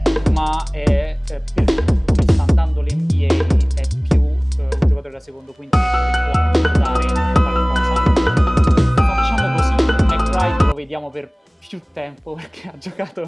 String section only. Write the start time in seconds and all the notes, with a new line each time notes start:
5.73 F#3 B3 D#4 B4
8.98 A3 C4 E4 C5